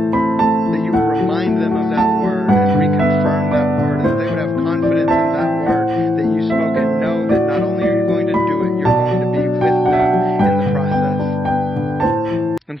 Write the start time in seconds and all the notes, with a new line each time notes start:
Already playing: A2 E3 A3 C5 A5
0.13 C4 B5
0.39 A3 A5
0.66 E3
0.92 A2 A4 F#5
1.20 F#3
1.46 A3
1.71 F#4
1.97 A3 A5
2.23 F#3
2.48 G2 B4 F#5
2.74 D3
2.99 B3 E5
3.25 D4
3.51 B3 D5
3.78 D3
4.04 A2 E4 C5
4.29 E3
4.55 C4
4.83 E3 D5
5.08 C4 E5 A5
5.39 E3 G5
5.66 A2 C5 F#5
5.96 E3
6.24 A3
6.50 C4 E5
6.76 A3 C5
7.04 E3
7.29 A2 F#4 D5
7.56 F#3
7.82 A2 D5
8.08 F#3
8.34 A2 B5
8.60 F#3
8.85 B2 D5 A5
9.11 F#3
9.37 D4
9.61 F#4 G5
9.86 D4 F#5
9.93 E5
9.99 F#5
10.13 F#3
10.39 G2 B4 G5
10.66 D3
10.91 B3 G5
11.19 D4
11.45 B3 G5
11.76 D3
12.00 A2 C5 A5
12.31 E3